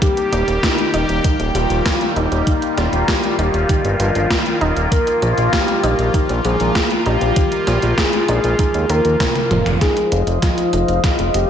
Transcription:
0.02 D#3 G3 A#3 G4, kick, closed hi-hat
0.17 closed hi-hat
0.33 D#1 G3, closed hi-hat
0.48 D#1, closed hi-hat
0.63 A#3 D#4, kick, snare, closed hi-hat
0.78 closed hi-hat
0.94 D#1 D#4, closed hi-hat
1.09 D#1, closed hi-hat
1.24 D#3, kick, closed hi-hat
1.40 D#1, closed hi-hat
1.55 D#1 G3 F4, closed hi-hat
1.70 D#1, closed hi-hat
1.86 A#3, kick, snare, closed hi-hat
2.01 closed hi-hat
2.16 D#1 D#4, closed hi-hat
2.32 D#1, closed hi-hat
2.47 D#3 F4, kick, closed hi-hat
2.62 closed hi-hat
2.78 D#1 G3, snare, closed hi-hat
2.93 D#1, closed hi-hat
3.08 A#3 G4, kick, snare, closed hi-hat
3.23 closed hi-hat
3.39 D#1 D#4, closed hi-hat
3.54 D#1, closed hi-hat
3.69 D#3, kick, closed hi-hat
3.85 G1, closed hi-hat
4.00 G1 G3 F4, closed hi-hat
4.15 G1, closed hi-hat
4.31 A#3, kick, snare, closed hi-hat
4.46 closed hi-hat
4.61 D#1 D#4, closed hi-hat
4.77 D#1, closed hi-hat
4.92 D#3 F3 A#4, kick, closed hi-hat
5.07 closed hi-hat
5.22 A#1 F3, closed hi-hat
5.38 A#1, closed hi-hat
5.53 A#3 G4, kick, snare, closed hi-hat
5.68 closed hi-hat
5.84 A#1 D#4, closed hi-hat
5.99 A#1, closed hi-hat
6.14 D#3, kick, closed hi-hat
6.29 A#1, closed hi-hat
6.45 A#1 F3 G#4, closed hi-hat
6.60 A#1, closed hi-hat
6.75 A#3, kick, snare, closed hi-hat
6.91 closed hi-hat
7.06 A#1 D#4 G4, closed hi-hat
7.21 A#1, closed hi-hat
7.36 D#3, kick, closed hi-hat
7.52 closed hi-hat
7.67 A#1 F3, snare, closed hi-hat
7.82 A#1, closed hi-hat
7.98 A#3 G#4, kick, snare, closed hi-hat
8.13 closed hi-hat
8.28 A#1 D#4, closed hi-hat
8.44 A#1, closed hi-hat
8.59 D#3, kick, closed hi-hat
8.74 D#2, closed hi-hat
8.89 D#2 A#4, closed hi-hat
9.05 D#2, closed hi-hat
9.20 F3, kick, snare, closed hi-hat, high tom
9.35 closed hi-hat, high tom
9.51 F1 F3, closed hi-hat, mid tom
9.66 F1, closed hi-hat, mid tom
9.81 D#3 F3 D#4 F4 G#4 C5 D#5 F5, kick, snare, closed hi-hat
9.97 closed hi-hat
10.12 F1 F3, closed hi-hat
10.27 F1, closed hi-hat
10.42 F4, kick, snare, closed hi-hat
10.58 closed hi-hat
10.73 F1 C4, closed hi-hat
10.88 F1, closed hi-hat
11.04 D#3, kick, snare, closed hi-hat
11.19 F1, closed hi-hat
11.34 F1 F3 G4, closed hi-hat

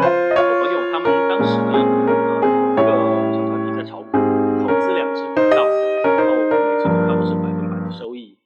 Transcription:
0.02 F4 C5
0.31 D#5
0.36 F4 C#5
1.05 C#4 A#4
1.39 A#2 G#3 C#4
1.74 C4 G#4
2.07 C#4 A#4
2.42 C4 G#4
2.77 A2 G3 C#4 E4 C#5
4.14 G#2 C4 G4 G#4
4.68 C#4 A#4
5.37 D#4 C5
5.51 G4 D#5
6.04 C#4 A#4
6.18 D#4 C5
6.51 D4 A#4
6.85 G2 F3 A#3

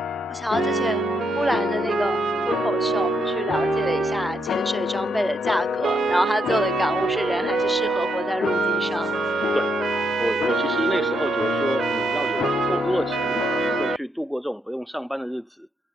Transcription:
Already playing: F#2 D#3 A#3 D#5 F5 F#5 A#5
0.51 F#1 F#2 G#3 C#4 F#4 A#4 F5
0.56 A#3 F#4
1.18 C#4 F4 A#4
1.50 F#3 G#3 F4 A#4
1.86 C#4 F4 G#4
2.48 B1 B2 A#3 D#4 F#4 A#4 C#5
3.18 F#4
3.47 D#2 D#3 A#3 D#4 F#4 C#5
3.52 A#3 C#4 G4
4.46 G#1 G#2 A#3 F#4 A#4 C#5
4.53 B3
5.45 B3 F#4 A#4 D#5
5.83 B3 C#4 G#4
6.44 C#2 C#3 B3 D#4 F#4 C#5
6.49 B3 D#4 F#4
7.16 A#4
7.42 B3 D#4 F#4
7.47 D#4 F#4 B4 C#5
8.41 F#1 F#2 G#3 D#4 F#4 A#4
8.46 C#4 A#4
9.11 G#4 A#4 C#5
9.41 G#3 D#4 F#4 G#4
9.79 D#4 G#4 B4
10.40 B1 B2 A#3 D#4 F4 B4
10.46 C#4 D#4 A#4 C#5
11.13 F4 A#4 C#5
11.39 A#2 D#4 F4 D#5
11.76 D#4 F4 B4
12.38 C#2 C#3 B3 D#4 F4 C#5
12.43 G#4
13.08 D#4 F4 B4
13.36 B3 D#4 F4
13.40 C#5

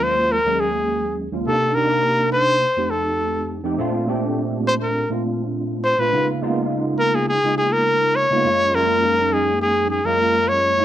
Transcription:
Already playing: D#2 F#3 G#3 A#3 C#4 F4
0.03 C5
0.32 A#4
0.44 D#2 F#3 G#3 A#3 C#4 G#4
0.60 G#4
1.31 D#2 F#3 G#3 A#3 C#4 F4
1.46 C3 A#3 D4 D#4 G4 A4
1.75 C3 A#3 D4 D#4 G4 A#4
2.32 C5
2.76 F2 A3 C4 D#4 G4
2.90 A4
3.63 F2 A3 C4 D#4 G4
3.78 A#2 A3 C4 D4 F4
4.07 A#2 A3 C4 D4 G4
4.67 C5
4.83 A#4
5.09 A#2 A3 C4 D4 F4
5.84 C5
5.98 A#2 A3 C4 D4 F4 B4
6.12 C#3 G#3 A#3 B3 D#4 F4
6.42 C#3 G#3 A#3 B3 D#4 F4
6.99 A#4
7.15 G#4
7.28 G#4
7.43 C#3 G#3 A#3 B3 D#4 F4
7.58 G#4
7.73 A#4
8.16 C#5
8.30 C#3 G#3 A#3 B3 D#4 F4
8.44 F#2 G#3 A#3 C#4 F4
8.73 F#2 G#3 A#3 C#4 F4 A#4
9.03 F#2 G#3 A#3 C#4 D#4
9.33 G#4
9.61 G#4
9.90 G#4
10.05 F#2 G#3 A#3 C#4 F4 A#4
10.48 C#5
10.77 F#2 G#3 A#3 C#4 D#4 E4

